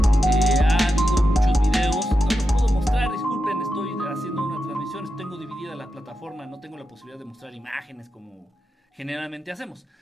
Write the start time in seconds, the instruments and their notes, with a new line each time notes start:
Already playing: ambient pad G#3 D#4
0.04 808-style bass G#1, ambient pad C4, celesta G#5, kick, closed hi-hat
0.13 closed hi-hat
0.23 celesta F#5, closed hi-hat
0.32 closed hi-hat
0.41 celesta F#5, closed hi-hat
0.46 closed hi-hat
0.51 closed hi-hat
0.56 closed hi-hat
0.60 808-style bass G#1, kick
0.70 celesta G#5, closed hi-hat
0.79 snare, clap, closed hi-hat
0.89 closed hi-hat
0.98 celesta C6, closed hi-hat
1.08 closed hi-hat
1.17 808-style bass G#1, kick, closed hi-hat
1.36 808-style bass G#1, celesta F#5, kick, closed hi-hat
1.55 808-style bass G#1, celesta G#5, kick, closed hi-hat
1.64 closed hi-hat
1.74 celesta F#5, snare, clap, closed hi-hat
1.83 closed hi-hat
1.92 celesta G#5, closed hi-hat
2.02 closed hi-hat
2.11 808-style bass G#1, kick
2.21 celesta A5, closed hi-hat
2.30 snare, clap, closed hi-hat
2.40 closed hi-hat
2.49 808-style bass G#1, celesta G#5, kick, closed hi-hat
2.58 kick, closed hi-hat
2.68 closed hi-hat
2.87 808-style bass G#1, celesta F#5, kick, closed hi-hat
3.06 ambient pad C#3 G#3 E4, celesta C#6
3.24 celesta C6
3.44 celesta C6
3.72 celesta C#6
4.00 celesta D#6
4.38 celesta C6
4.57 celesta C#6
4.75 celesta C6
4.94 celesta C#6
5.23 celesta D#6
5.51 celesta C6
5.70 celesta C#6
6.08 ambient pad C4 D#4, celesta G#5
6.27 celesta F#5
6.44 celesta F#5
6.74 celesta G#5
7.02 celesta C6
7.40 celesta F#5
7.59 celesta G#5
7.78 celesta F#5
7.96 celesta G#5
8.24 celesta A5
8.53 celesta G#5
8.91 celesta F#5